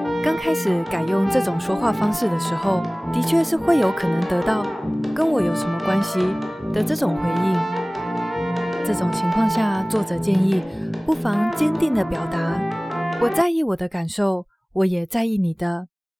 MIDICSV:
0, 0, Header, 1, 7, 480
1, 0, Start_track
1, 0, Tempo, 395517
1, 56, Time_signature, 9, 3, 24, 8
1, 16278, End_track
2, 0, Start_track
2, 0, Title_t, "Flugelhorn"
2, 0, Program_c, 0, 56
2, 48, Note_on_c, 0, 70, 116
2, 506, Note_off_c, 0, 70, 0
2, 531, Note_on_c, 0, 70, 120
2, 792, Note_on_c, 0, 69, 81
2, 810, Note_off_c, 0, 70, 0
2, 866, Note_on_c, 0, 67, 75
2, 884, Note_off_c, 0, 69, 0
2, 934, Note_on_c, 0, 69, 90
2, 952, Note_off_c, 0, 67, 0
2, 1035, Note_on_c, 0, 70, 96
2, 1053, Note_off_c, 0, 69, 0
2, 1083, Note_on_c, 0, 69, 86
2, 1102, Note_off_c, 0, 70, 0
2, 1165, Note_on_c, 0, 70, 93
2, 1183, Note_off_c, 0, 69, 0
2, 1298, Note_off_c, 0, 70, 0
2, 1305, Note_on_c, 0, 70, 99
2, 1505, Note_on_c, 0, 67, 118
2, 1523, Note_off_c, 0, 70, 0
2, 1746, Note_off_c, 0, 67, 0
2, 1754, Note_on_c, 0, 67, 102
2, 1858, Note_on_c, 0, 69, 81
2, 1877, Note_off_c, 0, 67, 0
2, 1929, Note_on_c, 0, 67, 92
2, 1948, Note_off_c, 0, 69, 0
2, 2190, Note_on_c, 0, 69, 106
2, 2208, Note_off_c, 0, 67, 0
2, 2274, Note_on_c, 0, 67, 91
2, 2292, Note_off_c, 0, 69, 0
2, 2327, Note_on_c, 0, 69, 110
2, 2345, Note_off_c, 0, 67, 0
2, 2466, Note_off_c, 0, 69, 0
2, 2485, Note_on_c, 0, 65, 87
2, 2714, Note_on_c, 0, 64, 113
2, 2732, Note_off_c, 0, 65, 0
2, 3192, Note_on_c, 0, 65, 93
2, 3211, Note_off_c, 0, 64, 0
2, 3472, Note_on_c, 0, 64, 79
2, 3490, Note_off_c, 0, 65, 0
2, 3655, Note_on_c, 0, 69, 89
2, 3674, Note_off_c, 0, 64, 0
2, 4132, Note_off_c, 0, 69, 0
2, 4359, Note_on_c, 0, 70, 106
2, 4816, Note_off_c, 0, 70, 0
2, 4851, Note_on_c, 0, 70, 99
2, 5098, Note_off_c, 0, 70, 0
2, 5117, Note_on_c, 0, 73, 89
2, 5312, Note_on_c, 0, 70, 99
2, 5330, Note_off_c, 0, 73, 0
2, 5580, Note_off_c, 0, 70, 0
2, 5588, Note_on_c, 0, 70, 76
2, 5806, Note_off_c, 0, 70, 0
2, 6514, Note_on_c, 0, 74, 108
2, 6971, Note_off_c, 0, 74, 0
2, 7059, Note_on_c, 0, 74, 126
2, 7283, Note_on_c, 0, 76, 82
2, 7301, Note_off_c, 0, 74, 0
2, 7306, Note_on_c, 0, 74, 72
2, 7325, Note_off_c, 0, 76, 0
2, 7412, Note_on_c, 0, 76, 98
2, 7431, Note_off_c, 0, 74, 0
2, 7517, Note_on_c, 0, 74, 99
2, 7536, Note_off_c, 0, 76, 0
2, 7767, Note_off_c, 0, 74, 0
2, 7774, Note_on_c, 0, 74, 78
2, 7979, Note_off_c, 0, 74, 0
2, 8562, Note_on_c, 0, 70, 71
2, 8645, Note_on_c, 0, 69, 120
2, 8663, Note_off_c, 0, 70, 0
2, 9146, Note_off_c, 0, 69, 0
2, 9153, Note_on_c, 0, 69, 124
2, 9385, Note_on_c, 0, 70, 98
2, 9403, Note_off_c, 0, 69, 0
2, 9588, Note_on_c, 0, 69, 98
2, 9606, Note_off_c, 0, 70, 0
2, 9866, Note_off_c, 0, 69, 0
2, 9874, Note_on_c, 0, 69, 104
2, 10082, Note_on_c, 0, 70, 114
2, 10100, Note_off_c, 0, 69, 0
2, 10343, Note_off_c, 0, 70, 0
2, 10351, Note_on_c, 0, 70, 102
2, 10774, Note_off_c, 0, 70, 0
2, 10781, Note_on_c, 0, 69, 112
2, 12704, Note_off_c, 0, 69, 0
2, 16278, End_track
3, 0, Start_track
3, 0, Title_t, "Trumpet"
3, 0, Program_c, 1, 56
3, 3459, Note_on_c, 1, 61, 69
3, 3700, Note_on_c, 1, 64, 84
3, 3719, Note_off_c, 1, 61, 0
3, 4154, Note_off_c, 1, 64, 0
3, 4383, Note_on_c, 1, 67, 75
3, 4829, Note_off_c, 1, 67, 0
3, 4868, Note_on_c, 1, 67, 79
3, 5107, Note_off_c, 1, 67, 0
3, 5161, Note_on_c, 1, 69, 76
3, 5357, Note_on_c, 1, 67, 85
3, 5375, Note_off_c, 1, 69, 0
3, 5614, Note_off_c, 1, 67, 0
3, 5644, Note_on_c, 1, 67, 66
3, 5836, Note_off_c, 1, 67, 0
3, 6571, Note_on_c, 1, 69, 83
3, 7002, Note_off_c, 1, 69, 0
3, 7051, Note_on_c, 1, 69, 97
3, 7301, Note_on_c, 1, 73, 83
3, 7320, Note_off_c, 1, 69, 0
3, 7327, Note_on_c, 1, 70, 76
3, 7345, Note_off_c, 1, 73, 0
3, 7425, Note_on_c, 1, 73, 74
3, 7443, Note_off_c, 1, 70, 0
3, 7535, Note_on_c, 1, 69, 82
3, 7554, Note_off_c, 1, 73, 0
3, 7771, Note_off_c, 1, 69, 0
3, 7779, Note_on_c, 1, 70, 73
3, 7981, Note_off_c, 1, 70, 0
3, 8592, Note_on_c, 1, 67, 71
3, 8674, Note_on_c, 1, 65, 86
3, 8693, Note_off_c, 1, 67, 0
3, 9166, Note_off_c, 1, 65, 0
3, 9172, Note_on_c, 1, 65, 84
3, 9422, Note_on_c, 1, 67, 92
3, 9440, Note_off_c, 1, 65, 0
3, 9667, Note_on_c, 1, 65, 89
3, 9685, Note_off_c, 1, 67, 0
3, 9921, Note_off_c, 1, 65, 0
3, 9929, Note_on_c, 1, 65, 91
3, 10145, Note_off_c, 1, 65, 0
3, 10145, Note_on_c, 1, 65, 93
3, 10394, Note_off_c, 1, 65, 0
3, 10400, Note_on_c, 1, 65, 99
3, 10807, Note_off_c, 1, 65, 0
3, 10848, Note_on_c, 1, 64, 70
3, 12737, Note_off_c, 1, 64, 0
3, 13745, Note_on_c, 1, 65, 85
3, 13974, Note_on_c, 1, 64, 74
3, 13992, Note_off_c, 1, 65, 0
3, 14227, Note_on_c, 1, 62, 72
3, 14246, Note_off_c, 1, 64, 0
3, 14483, Note_on_c, 1, 64, 64
3, 14501, Note_off_c, 1, 62, 0
3, 14558, Note_on_c, 1, 65, 60
3, 14576, Note_off_c, 1, 64, 0
3, 14671, Note_on_c, 1, 64, 66
3, 14690, Note_off_c, 1, 65, 0
3, 14761, Note_on_c, 1, 65, 72
3, 14780, Note_off_c, 1, 64, 0
3, 14842, Note_on_c, 1, 64, 74
3, 14860, Note_off_c, 1, 65, 0
3, 15151, Note_on_c, 1, 67, 85
3, 15169, Note_off_c, 1, 64, 0
3, 15424, Note_on_c, 1, 69, 87
3, 15442, Note_off_c, 1, 67, 0
3, 15660, Note_on_c, 1, 65, 94
3, 15678, Note_off_c, 1, 69, 0
3, 15948, Note_on_c, 1, 67, 100
3, 15967, Note_off_c, 1, 65, 0
3, 16278, Note_off_c, 1, 67, 0
3, 16278, End_track
4, 0, Start_track
4, 0, Title_t, "Euphonium"
4, 0, Program_c, 2, 58
4, 1998, Note_on_c, 2, 62, 69
4, 2190, Note_off_c, 2, 62, 0
4, 4144, Note_on_c, 2, 61, 47
4, 4338, Note_off_c, 2, 61, 0
4, 6325, Note_on_c, 2, 62, 63
4, 6513, Note_off_c, 2, 62, 0
4, 8457, Note_on_c, 2, 62, 70
4, 8650, Note_off_c, 2, 62, 0
4, 10599, Note_on_c, 2, 62, 55
4, 10797, Note_off_c, 2, 62, 0
4, 12783, Note_on_c, 2, 61, 53
4, 12977, Note_off_c, 2, 61, 0
4, 14929, Note_on_c, 2, 61, 58
4, 15128, Note_off_c, 2, 61, 0
4, 15409, Note_on_c, 2, 61, 58
4, 15612, Note_off_c, 2, 61, 0
4, 15930, Note_on_c, 2, 61, 68
4, 16127, Note_off_c, 2, 61, 0
4, 16278, End_track
5, 0, Start_track
5, 0, Title_t, "Euphonium"
5, 0, Program_c, 3, 58
5, 1982, Note_on_c, 3, 53, 70
5, 2177, Note_off_c, 3, 53, 0
5, 4153, Note_on_c, 3, 57, 53
5, 4344, Note_off_c, 3, 57, 0
5, 6292, Note_on_c, 3, 58, 61
5, 6487, Note_off_c, 3, 58, 0
5, 8460, Note_on_c, 3, 53, 68
5, 8653, Note_off_c, 3, 53, 0
5, 10620, Note_on_c, 3, 53, 69
5, 10813, Note_off_c, 3, 53, 0
5, 12774, Note_on_c, 3, 52, 60
5, 12970, Note_off_c, 3, 52, 0
5, 14944, Note_on_c, 3, 52, 62
5, 15140, Note_off_c, 3, 52, 0
5, 15431, Note_on_c, 3, 52, 60
5, 15630, Note_off_c, 3, 52, 0
5, 15918, Note_on_c, 3, 52, 58
5, 16118, Note_off_c, 3, 52, 0
5, 16278, End_track
6, 0, Start_track
6, 0, Title_t, "Tuba"
6, 0, Program_c, 4, 58
6, 66, Note_on_c, 4, 34, 92
6, 332, Note_off_c, 4, 34, 0
6, 553, Note_on_c, 4, 41, 106
6, 820, Note_off_c, 4, 41, 0
6, 1026, Note_on_c, 4, 34, 95
6, 1297, Note_off_c, 4, 34, 0
6, 1525, Note_on_c, 4, 41, 117
6, 1901, Note_off_c, 4, 41, 0
6, 2197, Note_on_c, 4, 33, 99
6, 2469, Note_off_c, 4, 33, 0
6, 2708, Note_on_c, 4, 40, 89
6, 2974, Note_off_c, 4, 40, 0
6, 3181, Note_on_c, 4, 33, 88
6, 3452, Note_off_c, 4, 33, 0
6, 3663, Note_on_c, 4, 40, 105
6, 4043, Note_off_c, 4, 40, 0
6, 4351, Note_on_c, 4, 31, 72
6, 4623, Note_off_c, 4, 31, 0
6, 4836, Note_on_c, 4, 38, 77
6, 5110, Note_off_c, 4, 38, 0
6, 5332, Note_on_c, 4, 31, 95
6, 5605, Note_off_c, 4, 31, 0
6, 5835, Note_on_c, 4, 38, 103
6, 6211, Note_off_c, 4, 38, 0
6, 6529, Note_on_c, 4, 38, 99
6, 6796, Note_off_c, 4, 38, 0
6, 7013, Note_on_c, 4, 33, 89
6, 7281, Note_off_c, 4, 33, 0
6, 7497, Note_on_c, 4, 38, 84
6, 7767, Note_off_c, 4, 38, 0
6, 7996, Note_on_c, 4, 33, 112
6, 8372, Note_off_c, 4, 33, 0
6, 8692, Note_on_c, 4, 34, 92
6, 8957, Note_off_c, 4, 34, 0
6, 9199, Note_on_c, 4, 41, 87
6, 9460, Note_off_c, 4, 41, 0
6, 9676, Note_on_c, 4, 34, 93
6, 9941, Note_off_c, 4, 34, 0
6, 10153, Note_on_c, 4, 41, 104
6, 10529, Note_off_c, 4, 41, 0
6, 10840, Note_on_c, 4, 33, 88
6, 11109, Note_off_c, 4, 33, 0
6, 11314, Note_on_c, 4, 40, 90
6, 11588, Note_off_c, 4, 40, 0
6, 11803, Note_on_c, 4, 33, 83
6, 12078, Note_off_c, 4, 33, 0
6, 12291, Note_on_c, 4, 40, 96
6, 12675, Note_off_c, 4, 40, 0
6, 12999, Note_on_c, 4, 33, 90
6, 13270, Note_off_c, 4, 33, 0
6, 13502, Note_on_c, 4, 40, 89
6, 13646, Note_off_c, 4, 40, 0
6, 13991, Note_on_c, 4, 33, 82
6, 14261, Note_off_c, 4, 33, 0
6, 14483, Note_on_c, 4, 40, 83
6, 14862, Note_off_c, 4, 40, 0
6, 15158, Note_on_c, 4, 33, 90
6, 15433, Note_off_c, 4, 33, 0
6, 15655, Note_on_c, 4, 40, 97
6, 15804, Note_off_c, 4, 40, 0
6, 16153, Note_on_c, 4, 33, 80
6, 16278, Note_off_c, 4, 33, 0
6, 16278, End_track
7, 0, Start_track
7, 0, Title_t, "Davul"
7, 76, Note_on_c, 9, 43, 81
7, 198, Note_off_c, 9, 43, 0
7, 353, Note_on_c, 9, 37, 67
7, 449, Note_off_c, 9, 37, 0
7, 449, Note_on_c, 9, 37, 23
7, 563, Note_off_c, 9, 37, 0
7, 563, Note_on_c, 9, 37, 57
7, 684, Note_off_c, 9, 37, 0
7, 812, Note_on_c, 9, 37, 73
7, 933, Note_off_c, 9, 37, 0
7, 1047, Note_on_c, 9, 37, 68
7, 1047, Note_on_c, 9, 43, 62
7, 1168, Note_off_c, 9, 37, 0
7, 1168, Note_off_c, 9, 43, 0
7, 1182, Note_on_c, 9, 37, 23
7, 1304, Note_off_c, 9, 37, 0
7, 1308, Note_on_c, 9, 37, 73
7, 1429, Note_off_c, 9, 37, 0
7, 1527, Note_on_c, 9, 43, 98
7, 1648, Note_off_c, 9, 43, 0
7, 1765, Note_on_c, 9, 37, 70
7, 1887, Note_off_c, 9, 37, 0
7, 1892, Note_on_c, 9, 37, 28
7, 1999, Note_off_c, 9, 37, 0
7, 1999, Note_on_c, 9, 37, 66
7, 2121, Note_off_c, 9, 37, 0
7, 2128, Note_on_c, 9, 37, 24
7, 2217, Note_on_c, 9, 43, 95
7, 2250, Note_off_c, 9, 37, 0
7, 2339, Note_off_c, 9, 43, 0
7, 2348, Note_on_c, 9, 37, 26
7, 2468, Note_off_c, 9, 37, 0
7, 2468, Note_on_c, 9, 37, 73
7, 2590, Note_off_c, 9, 37, 0
7, 2594, Note_on_c, 9, 37, 27
7, 2694, Note_off_c, 9, 37, 0
7, 2694, Note_on_c, 9, 37, 67
7, 2816, Note_off_c, 9, 37, 0
7, 2973, Note_on_c, 9, 37, 75
7, 3095, Note_off_c, 9, 37, 0
7, 3097, Note_on_c, 9, 37, 29
7, 3191, Note_off_c, 9, 37, 0
7, 3191, Note_on_c, 9, 37, 66
7, 3191, Note_on_c, 9, 43, 65
7, 3312, Note_off_c, 9, 37, 0
7, 3312, Note_off_c, 9, 43, 0
7, 3323, Note_on_c, 9, 37, 25
7, 3445, Note_off_c, 9, 37, 0
7, 3453, Note_on_c, 9, 37, 60
7, 3572, Note_off_c, 9, 37, 0
7, 3572, Note_on_c, 9, 37, 27
7, 3678, Note_on_c, 9, 43, 88
7, 3693, Note_off_c, 9, 37, 0
7, 3799, Note_off_c, 9, 43, 0
7, 3929, Note_on_c, 9, 37, 72
7, 4035, Note_off_c, 9, 37, 0
7, 4035, Note_on_c, 9, 37, 29
7, 4138, Note_off_c, 9, 37, 0
7, 4138, Note_on_c, 9, 37, 60
7, 4256, Note_off_c, 9, 37, 0
7, 4256, Note_on_c, 9, 37, 20
7, 4361, Note_on_c, 9, 43, 92
7, 4377, Note_off_c, 9, 37, 0
7, 4483, Note_off_c, 9, 43, 0
7, 4642, Note_on_c, 9, 37, 81
7, 4763, Note_off_c, 9, 37, 0
7, 4767, Note_on_c, 9, 37, 26
7, 4860, Note_off_c, 9, 37, 0
7, 4860, Note_on_c, 9, 37, 72
7, 4981, Note_off_c, 9, 37, 0
7, 5124, Note_on_c, 9, 37, 85
7, 5245, Note_off_c, 9, 37, 0
7, 5366, Note_on_c, 9, 37, 72
7, 5366, Note_on_c, 9, 43, 62
7, 5487, Note_off_c, 9, 37, 0
7, 5487, Note_off_c, 9, 43, 0
7, 5635, Note_on_c, 9, 37, 68
7, 5756, Note_off_c, 9, 37, 0
7, 5866, Note_on_c, 9, 43, 93
7, 5988, Note_off_c, 9, 43, 0
7, 5991, Note_on_c, 9, 37, 27
7, 6112, Note_off_c, 9, 37, 0
7, 6118, Note_on_c, 9, 37, 76
7, 6236, Note_off_c, 9, 37, 0
7, 6236, Note_on_c, 9, 37, 27
7, 6327, Note_off_c, 9, 37, 0
7, 6327, Note_on_c, 9, 37, 68
7, 6438, Note_off_c, 9, 37, 0
7, 6438, Note_on_c, 9, 37, 25
7, 6542, Note_on_c, 9, 43, 93
7, 6559, Note_off_c, 9, 37, 0
7, 6663, Note_off_c, 9, 43, 0
7, 6817, Note_on_c, 9, 37, 78
7, 6938, Note_off_c, 9, 37, 0
7, 6938, Note_on_c, 9, 37, 28
7, 7036, Note_off_c, 9, 37, 0
7, 7036, Note_on_c, 9, 37, 70
7, 7158, Note_off_c, 9, 37, 0
7, 7299, Note_on_c, 9, 37, 75
7, 7420, Note_off_c, 9, 37, 0
7, 7530, Note_on_c, 9, 37, 81
7, 7530, Note_on_c, 9, 43, 77
7, 7651, Note_off_c, 9, 37, 0
7, 7651, Note_off_c, 9, 43, 0
7, 7665, Note_on_c, 9, 37, 22
7, 7786, Note_off_c, 9, 37, 0
7, 7793, Note_on_c, 9, 37, 67
7, 7915, Note_off_c, 9, 37, 0
7, 8005, Note_on_c, 9, 43, 97
7, 8127, Note_off_c, 9, 43, 0
7, 8136, Note_on_c, 9, 37, 24
7, 8255, Note_off_c, 9, 37, 0
7, 8255, Note_on_c, 9, 37, 77
7, 8361, Note_off_c, 9, 37, 0
7, 8361, Note_on_c, 9, 37, 25
7, 8475, Note_off_c, 9, 37, 0
7, 8475, Note_on_c, 9, 37, 58
7, 8597, Note_off_c, 9, 37, 0
7, 8690, Note_on_c, 9, 43, 91
7, 8812, Note_off_c, 9, 43, 0
7, 8938, Note_on_c, 9, 37, 78
7, 9059, Note_off_c, 9, 37, 0
7, 9068, Note_on_c, 9, 37, 26
7, 9157, Note_off_c, 9, 37, 0
7, 9157, Note_on_c, 9, 37, 65
7, 9278, Note_off_c, 9, 37, 0
7, 9423, Note_on_c, 9, 37, 76
7, 9544, Note_off_c, 9, 37, 0
7, 9649, Note_on_c, 9, 37, 77
7, 9649, Note_on_c, 9, 43, 66
7, 9770, Note_off_c, 9, 37, 0
7, 9770, Note_off_c, 9, 43, 0
7, 9793, Note_on_c, 9, 37, 27
7, 9914, Note_off_c, 9, 37, 0
7, 9920, Note_on_c, 9, 37, 61
7, 10041, Note_off_c, 9, 37, 0
7, 10143, Note_on_c, 9, 43, 91
7, 10265, Note_off_c, 9, 43, 0
7, 10272, Note_on_c, 9, 37, 23
7, 10394, Note_off_c, 9, 37, 0
7, 10395, Note_on_c, 9, 37, 78
7, 10501, Note_off_c, 9, 37, 0
7, 10501, Note_on_c, 9, 37, 26
7, 10594, Note_off_c, 9, 37, 0
7, 10594, Note_on_c, 9, 37, 75
7, 10716, Note_off_c, 9, 37, 0
7, 10716, Note_on_c, 9, 37, 22
7, 10808, Note_on_c, 9, 43, 90
7, 10838, Note_off_c, 9, 37, 0
7, 10929, Note_off_c, 9, 43, 0
7, 10951, Note_on_c, 9, 37, 26
7, 11072, Note_off_c, 9, 37, 0
7, 11079, Note_on_c, 9, 37, 76
7, 11200, Note_off_c, 9, 37, 0
7, 11200, Note_on_c, 9, 37, 25
7, 11313, Note_off_c, 9, 37, 0
7, 11313, Note_on_c, 9, 37, 81
7, 11434, Note_off_c, 9, 37, 0
7, 11461, Note_on_c, 9, 37, 25
7, 11582, Note_off_c, 9, 37, 0
7, 11593, Note_on_c, 9, 37, 85
7, 11715, Note_off_c, 9, 37, 0
7, 11726, Note_on_c, 9, 37, 31
7, 11831, Note_off_c, 9, 37, 0
7, 11831, Note_on_c, 9, 37, 60
7, 11831, Note_on_c, 9, 43, 67
7, 11952, Note_off_c, 9, 37, 0
7, 11952, Note_off_c, 9, 43, 0
7, 11957, Note_on_c, 9, 37, 23
7, 12078, Note_off_c, 9, 37, 0
7, 12085, Note_on_c, 9, 37, 81
7, 12206, Note_off_c, 9, 37, 0
7, 12207, Note_on_c, 9, 37, 25
7, 12314, Note_on_c, 9, 43, 92
7, 12328, Note_off_c, 9, 37, 0
7, 12435, Note_off_c, 9, 43, 0
7, 12441, Note_on_c, 9, 37, 25
7, 12558, Note_off_c, 9, 37, 0
7, 12558, Note_on_c, 9, 37, 64
7, 12666, Note_off_c, 9, 37, 0
7, 12666, Note_on_c, 9, 37, 26
7, 12768, Note_off_c, 9, 37, 0
7, 12768, Note_on_c, 9, 37, 80
7, 12890, Note_off_c, 9, 37, 0
7, 12892, Note_on_c, 9, 37, 26
7, 12996, Note_on_c, 9, 43, 90
7, 13014, Note_off_c, 9, 37, 0
7, 13117, Note_off_c, 9, 43, 0
7, 13141, Note_on_c, 9, 37, 25
7, 13262, Note_off_c, 9, 37, 0
7, 13273, Note_on_c, 9, 37, 66
7, 13394, Note_off_c, 9, 37, 0
7, 13497, Note_on_c, 9, 37, 66
7, 13619, Note_off_c, 9, 37, 0
7, 13753, Note_on_c, 9, 37, 67
7, 13875, Note_off_c, 9, 37, 0
7, 13989, Note_on_c, 9, 37, 64
7, 14111, Note_off_c, 9, 37, 0
7, 14125, Note_on_c, 9, 37, 26
7, 14247, Note_off_c, 9, 37, 0
7, 14262, Note_on_c, 9, 37, 61
7, 14378, Note_off_c, 9, 37, 0
7, 14378, Note_on_c, 9, 37, 23
7, 14486, Note_on_c, 9, 43, 90
7, 14500, Note_off_c, 9, 37, 0
7, 14607, Note_off_c, 9, 43, 0
7, 14613, Note_on_c, 9, 37, 23
7, 14734, Note_off_c, 9, 37, 0
7, 14746, Note_on_c, 9, 37, 63
7, 14867, Note_off_c, 9, 37, 0
7, 14969, Note_on_c, 9, 37, 60
7, 15083, Note_off_c, 9, 37, 0
7, 15083, Note_on_c, 9, 37, 21
7, 15176, Note_on_c, 9, 43, 91
7, 15204, Note_off_c, 9, 37, 0
7, 15297, Note_off_c, 9, 43, 0
7, 15313, Note_on_c, 9, 37, 27
7, 15432, Note_off_c, 9, 37, 0
7, 15432, Note_on_c, 9, 37, 68
7, 15553, Note_off_c, 9, 37, 0
7, 15672, Note_on_c, 9, 37, 67
7, 15793, Note_off_c, 9, 37, 0
7, 15931, Note_on_c, 9, 37, 79
7, 16052, Note_off_c, 9, 37, 0
7, 16165, Note_on_c, 9, 37, 60
7, 16278, Note_off_c, 9, 37, 0
7, 16278, End_track
0, 0, End_of_file